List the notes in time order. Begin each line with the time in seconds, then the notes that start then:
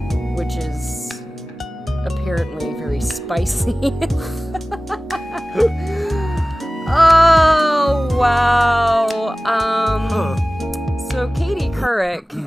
Already playing: B2 G#3 B3 D#4 E4 F#4 G#5
0.10 B1 A#3 B3 D#4 F#4 F#5, kick, closed hi-hat
0.37 closed hi-hat
0.61 closed hi-hat
0.87 closed hi-hat
1.10 finger snap, closed hi-hat
1.38 closed hi-hat
1.60 F#5, muted fingered electric bass stroke, closed hi-hat
1.87 C#2 D#5, closed hi-hat
2.10 C#5, closed hi-hat
2.37 B4, kick, closed hi-hat
2.60 A#3 B3 D#4 F#4 A#4, muted fingered electric bass stroke, closed hi-hat
2.87 B1 G#4
3.10 finger snap, closed hi-hat
3.37 G#1 B3 G#4, kick, closed hi-hat
3.60 F#1 C#4 A#4, kick, closed hi-hat
3.88 A#3 F#4
4.10 B1 F#3 A#3 C#4 D#4 F#4, kick, closed hi-hat
4.37 closed hi-hat
4.61 closed hi-hat
4.87 closed hi-hat
5.10 G#5, finger snap, closed hi-hat
5.38 closed hi-hat
5.60 D#2 F#5, closed hi-hat
5.87 closed hi-hat
6.05 A5
6.10 C#2 A#5, closed hi-hat
6.37 kick, closed hi-hat
6.60 A#3 C#4 D#4 F#4 B5, closed hi-hat
6.88 B1, kick
7.10 A#1, finger snap, closed hi-hat
7.37 kick, closed hi-hat
7.59 A#3 C#4 D#4 F#4 D#6, closed hi-hat
7.87 C#2
8.10 F#1 F#3 A#3 C#4 E4 G4 G#4 A#4 C#6, kick, closed hi-hat
8.19 G#4
8.37 closed hi-hat
8.60 A#5, closed hi-hat
8.87 closed hi-hat
9.04 G5
9.10 G#5, finger snap, closed hi-hat
9.38 closed hi-hat
9.60 muted fingered electric bass stroke, closed hi-hat
9.86 G#1, closed hi-hat
10.10 F#2 F#4, closed hi-hat
10.37 kick, closed hi-hat
10.60 D#2 A#3 C#4 E4 A#4, closed hi-hat
10.88 kick
11.10 C#2, finger snap, closed hi-hat
11.37 kick, closed hi-hat
11.60 G#1 A#3 C#4 E4 A#4, kick, closed hi-hat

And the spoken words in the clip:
which is apparently very spicy. oh, wow. Um, huh. so Katie Couric